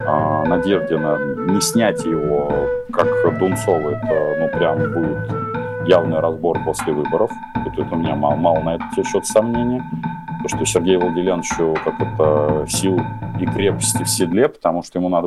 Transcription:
0.01 B4
0.08 C#5
0.19 taiko low-mid
0.32 taiko high
0.45 B4, taiko, taiko mid, taiko high, high woodblock
0.71 C#5, taiko mid
0.83 taiko high
0.96 B4, taiko high, high woodblock
1.22 taiko high
1.35 A4, taiko high
1.48 taiko mid, taiko high, high woodblock
1.60 taiko mid
1.73 B4, taiko mid
1.86 taiko mid, taiko high
1.92 B4
1.99 A4, taiko mid, taiko high, high woodblock
2.23 taiko mid
2.37 taiko high
2.49 B4, taiko, taiko low-mid, taiko high, high woodblock
2.89 taiko high
3.00 B4, taiko low-mid, taiko high, high woodblock
3.26 E5, taiko low-mid, taiko high
3.39 taiko high
3.51 taiko low-mid, taiko high, high woodblock
3.77 taiko low-mid
3.89 taiko low-mid, taiko high
4.02 C#5, taiko high, high woodblock
4.41 taiko high
4.52 B4, taiko, taiko low-mid, taiko mid, taiko high, high woodblock
4.77 B4, taiko low-mid, taiko mid
4.85 A4
4.91 B4, taiko high
5.03 taiko, taiko low-mid, taiko mid, taiko high, high woodblock
5.16 taiko low-mid, taiko mid
5.28 A4, taiko low-mid, taiko mid, taiko high, high woodblock
5.42 taiko high
5.54 B4, taiko low-mid, taiko mid, taiko high, high woodblock
5.79 taiko low-mid, taiko mid
5.91 taiko low-mid, taiko mid, taiko high
6.04 taiko low-mid, taiko mid, taiko high, high woodblock
6.43 taiko high
6.54 taiko, taiko low-mid, taiko high, high woodblock
6.79 taiko rim, taiko high, high woodblock
6.92 taiko high, high woodblock
7.05 taiko high, high woodblock
7.30 taiko high, high woodblock
7.43 high woodblock
7.55 taiko, taiko low-mid, taiko high, high woodblock
7.80 taiko low-mid, taiko high, high woodblock
7.92 taiko low-mid, taiko high, high woodblock
8.05 taiko low-mid, taiko high, high woodblock
8.30 taiko low-mid, taiko high, high woodblock
8.42 taiko high, high woodblock
8.54 taiko, taiko mid, taiko high, high woodblock
8.79 taiko rim, taiko high, high woodblock
8.92 taiko high, high woodblock
9.04 taiko high, high woodblock
9.30 taiko high, high woodblock
9.42 high woodblock
9.54 taiko, taiko mid, taiko high, high woodblock
9.78 taiko mid, taiko high, high woodblock
9.91 taiko mid, taiko high
10.03 taiko mid, taiko high, high woodblock
10.28 taiko mid, taiko high, high woodblock
10.40 taiko high, high woodblock
10.52 taiko, taiko low-mid, taiko high, high woodblock
10.77 taiko high, high woodblock
10.89 taiko high, high woodblock
11.01 taiko high, high woodblock
11.26 taiko high, high woodblock
11.39 high woodblock
11.50 taiko rim, taiko, taiko high, high woodblock
11.75 taiko rim, taiko high, high woodblock
11.88 taiko high, high woodblock
11.99 taiko low-mid, taiko high, high woodblock
12.24 taiko low-mid, taiko high, high woodblock
12.36 taiko high, high woodblock
12.48 taiko, taiko low-mid, taiko mid, taiko high, high woodblock
12.73 taiko low-mid, taiko mid, taiko high, high woodblock
12.85 taiko high, high woodblock
12.97 taiko low-mid, taiko mid, taiko high, high woodblock
13.22 taiko low-mid, taiko mid, high woodblock
13.34 taiko low-mid, taiko mid, taiko high, high woodblock
13.46 taiko, taiko low-mid, taiko mid, taiko high, high woodblock
13.70 taiko low-mid, taiko mid, high woodblock
13.83 taiko high, high woodblock
13.94 taiko low-mid, taiko mid, taiko high, high woodblock
14.18 taiko high, high woodblock

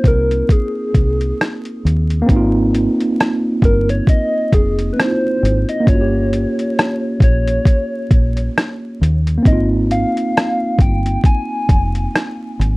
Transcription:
Already playing: A#3 C4 D#4 F4
0.04 C2 A#4, kick, closed hi-hat
0.31 closed hi-hat
0.49 G#4, kick, closed hi-hat
0.94 C2, kick, closed hi-hat
1.21 closed hi-hat
1.41 cross-stick, closed hi-hat
1.65 closed hi-hat
1.85 D#2, closed hi-hat
2.10 closed hi-hat
2.22 A#3
2.26 G#1 C4, kick, closed hi-hat
2.31 D#4
2.36 F4
2.75 closed hi-hat
3.01 closed hi-hat
3.20 cross-stick, closed hi-hat
3.62 G1 A#4, kick, closed hi-hat
3.89 C#5, closed hi-hat
4.07 D#5, kick, closed hi-hat
4.53 F1 G#4, kick, closed hi-hat
4.79 closed hi-hat
4.93 A#3 C4 B4
4.99 D#4 E4 C5, cross-stick, closed hi-hat
5.08 F4
5.43 G#1, closed hi-hat
5.69 D#5, closed hi-hat
5.80 A#3
5.85 G1 C#4, kick, closed hi-hat
5.89 F4 C#5
5.94 F#4
6.01 G4
6.33 closed hi-hat
6.59 closed hi-hat
6.79 cross-stick, closed hi-hat
7.20 A#1 C#5, kick, closed hi-hat
7.47 closed hi-hat
7.65 kick, closed hi-hat
8.11 A#1, kick, closed hi-hat
8.37 closed hi-hat
8.58 cross-stick, closed hi-hat
9.01 D#2, closed hi-hat
9.27 closed hi-hat
9.38 A#3
9.43 G#1 C4, kick, closed hi-hat
9.47 D#4 D#5
9.52 F4
9.91 F5, closed hi-hat
10.17 closed hi-hat
10.37 cross-stick, closed hi-hat
10.79 G1 G5, kick, closed hi-hat
11.06 closed hi-hat
11.24 G#5, kick, closed hi-hat
11.69 F1, kick, closed hi-hat
11.95 closed hi-hat
12.16 cross-stick, closed hi-hat
12.59 G#1, closed hi-hat

